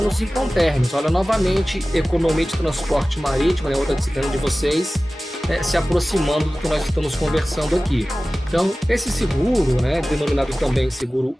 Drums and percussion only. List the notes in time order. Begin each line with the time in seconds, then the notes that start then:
0.01 closed hi-hat, shaker
0.11 kick, closed hi-hat, shaker
0.26 shaker
0.35 closed hi-hat, open hi-hat, shaker
0.50 snare, closed hi-hat, shaker
0.59 kick, snare, closed hi-hat, shaker
0.74 snare, closed hi-hat, shaker
0.83 closed hi-hat, open hi-hat, shaker
0.98 snare, closed hi-hat, shaker
1.08 kick, closed hi-hat, shaker
1.22 snare, closed hi-hat, shaker
1.32 open hi-hat, shaker
1.47 snare, closed hi-hat, shaker
1.56 kick, snare, open hi-hat, shaker
1.71 snare, closed hi-hat
1.80 closed hi-hat, open hi-hat, shaker
1.95 closed hi-hat, shaker
2.05 kick, closed hi-hat, shaker
2.20 closed hi-hat, shaker
2.28 closed hi-hat, open hi-hat, shaker
2.43 snare, closed hi-hat, shaker
2.52 kick, snare, closed hi-hat, shaker
2.68 snare, closed hi-hat
2.77 closed hi-hat, open hi-hat, shaker
2.92 snare, closed hi-hat, shaker
3.01 kick, closed hi-hat, shaker
3.16 snare, closed hi-hat, shaker
3.26 closed hi-hat, open hi-hat, shaker
3.40 closed hi-hat, shaker
3.50 kick, snare, closed hi-hat, shaker
3.64 snare, closed hi-hat
3.74 snare, closed hi-hat, open hi-hat, shaker
3.89 closed hi-hat, shaker
3.97 kick, closed hi-hat, shaker
4.14 shaker
4.23 closed hi-hat, open hi-hat, shaker
4.37 snare, closed hi-hat, shaker
4.47 kick, snare, closed hi-hat, shaker
4.61 snare, closed hi-hat, shaker
4.71 closed hi-hat, open hi-hat, shaker
4.85 snare, closed hi-hat, shaker
4.95 kick, closed hi-hat, shaker
5.10 snare, closed hi-hat, shaker
5.19 open hi-hat, shaker
5.34 snare, shaker
5.44 kick, snare, open hi-hat, shaker
5.58 snare, closed hi-hat
5.67 closed hi-hat, open hi-hat, shaker
5.82 closed hi-hat, shaker
5.92 kick, closed hi-hat, shaker
6.06 closed hi-hat, shaker
6.16 closed hi-hat, open hi-hat, shaker
6.30 snare, closed hi-hat, shaker
6.40 kick, snare, closed hi-hat, shaker
6.54 snare, closed hi-hat
6.64 closed hi-hat, open hi-hat, shaker
6.79 snare, closed hi-hat, shaker
6.89 kick, closed hi-hat, shaker
7.02 snare, closed hi-hat, shaker
7.13 closed hi-hat, open hi-hat, shaker
7.27 closed hi-hat, shaker
7.37 kick, snare, closed hi-hat, shaker
7.52 snare, closed hi-hat
7.61 snare, closed hi-hat, open hi-hat, shaker
7.76 closed hi-hat, shaker
7.86 kick, closed hi-hat, shaker
8.01 shaker
8.09 closed hi-hat, open hi-hat, shaker
8.24 snare, closed hi-hat, shaker
8.34 kick, snare, closed hi-hat, shaker
8.48 snare, closed hi-hat, shaker
8.58 closed hi-hat, open hi-hat, shaker
8.72 snare, closed hi-hat, shaker
8.82 kick, closed hi-hat, shaker
8.97 snare, closed hi-hat, shaker
9.06 open hi-hat, shaker
9.21 snare, closed hi-hat, shaker
9.30 kick, snare, open hi-hat, shaker
9.45 snare, closed hi-hat
9.55 closed hi-hat, open hi-hat, shaker
9.69 closed hi-hat, shaker
9.79 kick, closed hi-hat, shaker
9.94 closed hi-hat, shaker
10.03 closed hi-hat, open hi-hat, shaker
10.17 snare, closed hi-hat, shaker
10.27 kick, snare, closed hi-hat, shaker
10.42 snare, closed hi-hat
10.51 closed hi-hat, open hi-hat, shaker
10.66 snare, closed hi-hat, shaker
10.76 kick, closed hi-hat, shaker
10.90 snare, closed hi-hat, shaker
11.00 closed hi-hat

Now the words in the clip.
nos incontermes. Olha, novamente, economia de transporte marítimo, né, outra disciplina de vocês, é, se aproximando do que nós estamos conversando aqui. Então, esse seguro, né, denominado também seguro